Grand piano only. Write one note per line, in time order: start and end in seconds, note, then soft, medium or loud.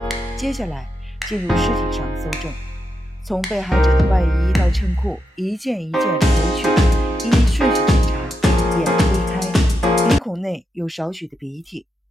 0.00 0.36 A#3 medium
0.00 0.36 C#4 medium
0.00 0.36 F4 medium
0.00 0.36 G#4 loud
1.49 2.39 C4 medium
1.49 2.39 D#4 medium
1.49 2.39 F4 medium
1.49 2.39 G#4 medium
3.72 4.61 C4 medium
3.72 4.61 D#4 medium
3.72 4.61 G4 medium
3.72 4.61 A#4 loud
5.94 6.14 C4 medium
5.94 6.14 D#4 medium
5.94 6.15 G4 medium
5.94 6.15 C5 medium
6.21 6.52 C4 medium
6.21 6.52 D#4 medium
6.21 6.52 F4 medium
6.21 6.52 G#4 medium
6.64 7.34 C4 medium
6.64 7.34 D#4 medium
6.64 7.34 F4 medium
6.64 7.34 G#4 medium
7.60 8.21 C4 medium
7.60 8.21 D#4 medium
7.60 8.21 F4 medium
7.60 8.21 G#4 medium
8.44 8.74 F3 medium
8.44 8.74 A#3 medium
8.44 8.74 C#4 medium
8.44 8.74 F4 medium
8.44 8.74 G#4 medium
8.86 9.56 F3 medium
8.86 9.56 A#3 medium
8.86 9.56 C#4 medium
8.86 9.56 F4 medium
8.86 9.56 G#4 medium
9.83 10.19 F3 medium
9.83 10.19 A#3 medium
9.83 10.19 C#4 medium
9.83 10.19 F4 medium
9.83 10.19 G#4 medium